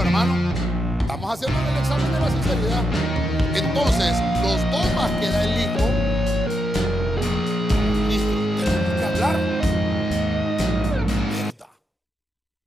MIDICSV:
0, 0, Header, 1, 5, 480
1, 0, Start_track
1, 0, Tempo, 958466
1, 23, Time_signature, 4, 2, 24, 8
1, 5761, End_track
2, 0, Start_track
2, 0, Title_t, "Lead electric guitar"
2, 0, Program_c, 0, 29
2, 1931, Note_on_c, 0, 77, 107
2, 2282, Note_off_c, 0, 77, 0
2, 2282, Note_on_c, 0, 75, 107
2, 2407, Note_off_c, 0, 75, 0
2, 2409, Note_on_c, 0, 75, 96
2, 2885, Note_on_c, 0, 73, 98
2, 2910, Note_off_c, 0, 75, 0
2, 3239, Note_off_c, 0, 73, 0
2, 3241, Note_on_c, 0, 70, 90
2, 3593, Note_on_c, 0, 68, 83
2, 3623, Note_off_c, 0, 70, 0
2, 4319, Note_on_c, 0, 72, 86
2, 4351, Note_off_c, 0, 68, 0
2, 4809, Note_on_c, 0, 75, 87
2, 4827, Note_off_c, 0, 72, 0
2, 5518, Note_off_c, 0, 75, 0
2, 5761, End_track
3, 0, Start_track
3, 0, Title_t, "Distorted electric guitar"
3, 0, Program_c, 1, 30
3, 15, Note_on_c, 1, 53, 112
3, 251, Note_off_c, 1, 53, 0
3, 257, Note_on_c, 1, 46, 84
3, 452, Note_off_c, 1, 46, 0
3, 736, Note_on_c, 1, 48, 91
3, 1212, Note_off_c, 1, 48, 0
3, 1215, Note_on_c, 1, 46, 114
3, 1451, Note_off_c, 1, 46, 0
3, 1454, Note_on_c, 1, 51, 98
3, 1930, Note_off_c, 1, 51, 0
3, 1931, Note_on_c, 1, 46, 92
3, 1935, Note_on_c, 1, 53, 99
3, 1942, Note_on_c, 1, 58, 110
3, 3602, Note_off_c, 1, 46, 0
3, 3604, Note_off_c, 1, 53, 0
3, 3608, Note_off_c, 1, 58, 0
3, 3618, Note_on_c, 1, 58, 89
3, 3625, Note_on_c, 1, 53, 79
3, 3627, Note_on_c, 1, 46, 74
3, 3846, Note_off_c, 1, 58, 0
3, 3850, Note_off_c, 1, 53, 0
3, 3851, Note_off_c, 1, 46, 0
3, 3860, Note_on_c, 1, 44, 95
3, 3868, Note_on_c, 1, 51, 98
3, 3874, Note_on_c, 1, 56, 107
3, 5530, Note_off_c, 1, 44, 0
3, 5534, Note_off_c, 1, 51, 0
3, 5537, Note_off_c, 1, 56, 0
3, 5549, Note_on_c, 1, 56, 87
3, 5555, Note_on_c, 1, 51, 83
3, 5561, Note_on_c, 1, 44, 72
3, 5761, Note_off_c, 1, 44, 0
3, 5761, Note_off_c, 1, 51, 0
3, 5761, Note_off_c, 1, 56, 0
3, 5761, End_track
4, 0, Start_track
4, 0, Title_t, "Fingered electric bass"
4, 0, Program_c, 2, 33
4, 22, Note_on_c, 2, 41, 99
4, 245, Note_off_c, 2, 41, 0
4, 257, Note_on_c, 2, 34, 77
4, 482, Note_off_c, 2, 34, 0
4, 740, Note_on_c, 2, 36, 99
4, 1201, Note_off_c, 2, 36, 0
4, 1220, Note_on_c, 2, 34, 95
4, 1444, Note_off_c, 2, 34, 0
4, 1463, Note_on_c, 2, 39, 89
4, 1922, Note_off_c, 2, 39, 0
4, 1940, Note_on_c, 2, 34, 101
4, 2093, Note_off_c, 2, 34, 0
4, 2179, Note_on_c, 2, 34, 95
4, 2333, Note_off_c, 2, 34, 0
4, 2419, Note_on_c, 2, 25, 92
4, 2573, Note_off_c, 2, 25, 0
4, 2658, Note_on_c, 2, 29, 87
4, 2812, Note_off_c, 2, 29, 0
4, 2897, Note_on_c, 2, 32, 102
4, 3204, Note_off_c, 2, 32, 0
4, 3379, Note_on_c, 2, 29, 92
4, 3685, Note_off_c, 2, 29, 0
4, 3857, Note_on_c, 2, 32, 91
4, 4164, Note_off_c, 2, 32, 0
4, 4338, Note_on_c, 2, 41, 93
4, 4493, Note_off_c, 2, 41, 0
4, 4576, Note_on_c, 2, 41, 95
4, 4731, Note_off_c, 2, 41, 0
4, 4821, Note_on_c, 2, 41, 97
4, 4975, Note_off_c, 2, 41, 0
4, 5058, Note_on_c, 2, 39, 94
4, 5213, Note_off_c, 2, 39, 0
4, 5302, Note_on_c, 2, 34, 96
4, 5610, Note_off_c, 2, 34, 0
4, 5761, End_track
5, 0, Start_track
5, 0, Title_t, "Drums"
5, 26, Note_on_c, 9, 48, 67
5, 77, Note_off_c, 9, 48, 0
5, 273, Note_on_c, 9, 38, 64
5, 323, Note_off_c, 9, 38, 0
5, 502, Note_on_c, 9, 36, 76
5, 552, Note_off_c, 9, 36, 0
5, 741, Note_on_c, 9, 36, 76
5, 791, Note_off_c, 9, 36, 0
5, 990, Note_on_c, 9, 38, 80
5, 1040, Note_off_c, 9, 38, 0
5, 1107, Note_on_c, 9, 45, 82
5, 1157, Note_off_c, 9, 45, 0
5, 1229, Note_on_c, 9, 38, 100
5, 1279, Note_off_c, 9, 38, 0
5, 1351, Note_on_c, 9, 38, 79
5, 1401, Note_off_c, 9, 38, 0
5, 1472, Note_on_c, 9, 38, 110
5, 1522, Note_off_c, 9, 38, 0
5, 1583, Note_on_c, 9, 43, 82
5, 1633, Note_off_c, 9, 43, 0
5, 1701, Note_on_c, 9, 36, 100
5, 1751, Note_off_c, 9, 36, 0
5, 1823, Note_on_c, 9, 43, 83
5, 1874, Note_off_c, 9, 43, 0
5, 1938, Note_on_c, 9, 42, 102
5, 1939, Note_on_c, 9, 36, 120
5, 1988, Note_off_c, 9, 42, 0
5, 1989, Note_off_c, 9, 36, 0
5, 2179, Note_on_c, 9, 42, 71
5, 2229, Note_off_c, 9, 42, 0
5, 2418, Note_on_c, 9, 42, 94
5, 2419, Note_on_c, 9, 36, 76
5, 2425, Note_on_c, 9, 38, 112
5, 2468, Note_off_c, 9, 42, 0
5, 2469, Note_off_c, 9, 36, 0
5, 2475, Note_off_c, 9, 38, 0
5, 2542, Note_on_c, 9, 42, 50
5, 2592, Note_off_c, 9, 42, 0
5, 2657, Note_on_c, 9, 42, 72
5, 2707, Note_off_c, 9, 42, 0
5, 2899, Note_on_c, 9, 36, 105
5, 2899, Note_on_c, 9, 42, 96
5, 2949, Note_off_c, 9, 36, 0
5, 2949, Note_off_c, 9, 42, 0
5, 3138, Note_on_c, 9, 42, 78
5, 3188, Note_off_c, 9, 42, 0
5, 3257, Note_on_c, 9, 42, 49
5, 3307, Note_off_c, 9, 42, 0
5, 3376, Note_on_c, 9, 42, 106
5, 3383, Note_on_c, 9, 38, 124
5, 3426, Note_off_c, 9, 42, 0
5, 3433, Note_off_c, 9, 38, 0
5, 3616, Note_on_c, 9, 42, 91
5, 3666, Note_off_c, 9, 42, 0
5, 3738, Note_on_c, 9, 42, 49
5, 3788, Note_off_c, 9, 42, 0
5, 3854, Note_on_c, 9, 42, 105
5, 3858, Note_on_c, 9, 36, 117
5, 3904, Note_off_c, 9, 42, 0
5, 3908, Note_off_c, 9, 36, 0
5, 3978, Note_on_c, 9, 42, 47
5, 4028, Note_off_c, 9, 42, 0
5, 4098, Note_on_c, 9, 42, 76
5, 4148, Note_off_c, 9, 42, 0
5, 4336, Note_on_c, 9, 42, 111
5, 4340, Note_on_c, 9, 36, 78
5, 4344, Note_on_c, 9, 38, 111
5, 4386, Note_off_c, 9, 42, 0
5, 4390, Note_off_c, 9, 36, 0
5, 4394, Note_off_c, 9, 38, 0
5, 4583, Note_on_c, 9, 42, 89
5, 4633, Note_off_c, 9, 42, 0
5, 4822, Note_on_c, 9, 36, 113
5, 4825, Note_on_c, 9, 42, 110
5, 4872, Note_off_c, 9, 36, 0
5, 4875, Note_off_c, 9, 42, 0
5, 5065, Note_on_c, 9, 42, 82
5, 5115, Note_off_c, 9, 42, 0
5, 5301, Note_on_c, 9, 42, 108
5, 5308, Note_on_c, 9, 38, 120
5, 5351, Note_off_c, 9, 42, 0
5, 5359, Note_off_c, 9, 38, 0
5, 5429, Note_on_c, 9, 42, 50
5, 5479, Note_off_c, 9, 42, 0
5, 5550, Note_on_c, 9, 42, 76
5, 5600, Note_off_c, 9, 42, 0
5, 5761, End_track
0, 0, End_of_file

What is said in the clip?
hermano? Estamos haciendo el examen de la sinceridad. Entonces, los domas que da el Hijo, como ministro, tenemos que hablar verdad.